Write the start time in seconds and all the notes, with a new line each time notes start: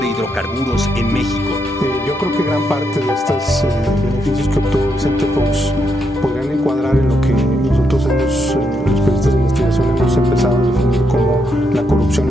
Already playing: G1 C3 G3 E4 G4 E5 C6 D6
0.72 G1 G3 D5 B5
1.12 D4
1.51 B4
1.90 G4
2.28 D4
3.08 B4 G5
3.27 E5
3.47 F1 D5
3.86 G1 G3 D4 B4 G5
4.25 D4
4.45 G1
4.64 B4
5.02 D4
5.39 G1 D5
5.77 D4
6.16 B4
6.54 D4
6.92 C2 C3 C4
7.32 G3
7.70 C2 D4 E4
8.10 C5
8.48 G4
8.86 G1 G3
9.23 C2 E4 G4
9.61 A1 E4
9.99 B1 B2 F4
10.38 G3
10.75 B1 B3 G4
11.12 G4 A4
11.44 A4
11.50 D4 G4
11.89 D2 G3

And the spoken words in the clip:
de hidrocarburos en México. Eh, yo creo que gran parte de estos eh, beneficios que obtuvo Vicente Fox podrían encuadrar en lo que nosotros hemos, eh, los periodistas de investigación, hemos empezado a definir como la corrupción